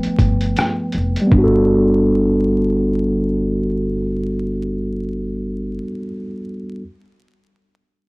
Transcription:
Already playing: F3 A3 B3 B4 G5
0.03 muted upright bass stroke, closed hi-hat
0.19 G1, kick, closed hi-hat
0.41 closed hi-hat
0.57 cross-stick, closed hi-hat
0.92 F1, closed hi-hat
1.16 closed hi-hat
1.21 G3
1.27 B3
1.32 G1 D4, kick
1.38 F#4
1.44 A4

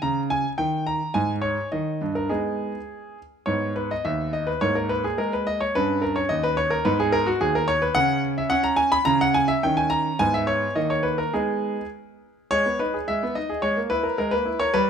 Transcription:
0.02 C#3 A#5
0.30 G#5
0.58 D#3 G5
0.87 A#5
1.14 G#2 G#5
1.42 C#5
1.72 D#3 D#5
2.01 G2
2.15 A#4
2.29 G#3 B3 D#4 G#4
3.46 G#2 B3 C#5
3.76 B4
3.91 D#5
4.05 D#2 E5
4.33 D#5
4.47 B4
4.61 G#2 A#3 C#5
4.75 A#4
4.89 B4
5.04 G#4
5.18 G#3 A#4
5.33 B4
5.47 D#5
5.61 C#5
5.75 G2 C#4 B4
6.02 A#4
6.16 C#5
6.29 D#2 D#5
6.43 B4
6.57 C#5
6.70 A#4
6.85 G#2 B3 B4
7.00 G#4
7.12 A#4
7.26 F#4
7.41 D#2 G#4
7.55 A#4
7.68 C#5
7.82 B4
7.95 C#3 C#4 F#5
8.38 E5
8.50 C#4 F#5
8.64 A#5
8.77 G#5
8.92 B5
9.05 C#3 C#4 A#5
9.21 F#5
9.34 G#5
9.48 E5
9.63 D#3 C#4 G5
9.77 G#5
9.90 A#5
10.19 G#2 B3 G#5
10.34 E5
10.47 C#5
10.76 D#3 A#3 D#5
10.90 C#5
11.03 B4
11.18 A#4
11.33 G#3 B3 D#4 G#4
12.51 G#3 C#5
12.66 B3
12.79 D#4 B4
12.94 G#4
13.08 G#3 E5
13.23 B3
13.35 D#4 D#5
13.49 G#4
13.62 G#3 C#5
13.77 A#3
13.90 E4 B4
14.03 A#4
14.18 G#3 A#4
14.31 A#3 B4
14.45 E4
14.60 A#4 C#5
14.74 G3 B4

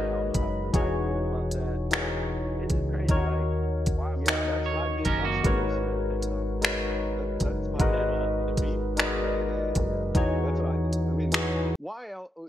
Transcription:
Already playing: G#1 G#3 D#4 F#4 A#4 B4 C#5 D#5
0.34 F#1 B5, kick, closed hi-hat
0.73 E1 E3 D#4 F#4 G#4 C#5, kick, closed hi-hat
1.51 closed hi-hat
1.90 E3 D#4 F#4 G#4 C#5, finger snap, closed hi-hat
2.70 C#2, kick, closed hi-hat
3.08 D#2 D#3 D#4 E4 A#4 C#5, kick, closed hi-hat
3.17 F#4
3.86 kick, closed hi-hat
4.26 D#3 D#4 F#4 A#4 D#5, finger snap, closed hi-hat
4.66 C#5
5.05 F#1 C#4 A#4, kick, closed hi-hat
5.25 A#3 F#4
5.43 G#1 G#3 D#4 F#4 A#4 B4 C#5, kick, closed hi-hat
6.22 closed hi-hat
6.61 G#3 D#4 F#4 A#4 B4 C#5, finger snap, closed hi-hat
7.40 F#1, kick, closed hi-hat
7.79 G#1 G#3 D#4 F#4 A#4 B4 D#5, kick, closed hi-hat
8.57 kick, closed hi-hat
8.97 G#3 D#4 F#4 A#4 B4 D5, finger snap, closed hi-hat
9.06 D#5
9.75 F#1, kick, closed hi-hat
10.15 E2 E3 D#4 F#4 G#4 C#5, kick, closed hi-hat
10.93 closed hi-hat
11.32 E3 D#4 F#4 G#4 B4, finger snap, closed hi-hat
11.42 C#5

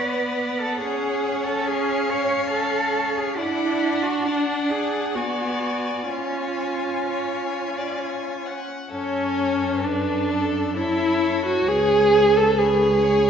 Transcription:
Already playing: B3 B4 D5 F#5
0.60 A4
0.81 C#4 G#4 C#5
1.47 A4
1.67 G#4 F5
2.10 C#5
2.51 A4
3.17 G#4
3.38 D4 E4 D5 F#5
4.03 F#4
4.25 D4 D5 F#5
4.70 G#4
5.15 B3 F#4 D5 G#5
6.09 C#4 F4 C#5 G#5
7.06 C#5
7.78 D5
7.99 C#5
8.47 F#5
8.91 F#2 C#4 A4 C#5
9.84 D4 A4 B4
10.30 A4
10.76 E4 A4 C#5
11.46 F#4
11.68 C#2 G#4 B4
12.37 A4
12.58 G#4 B4 C#5
13.04 C#5

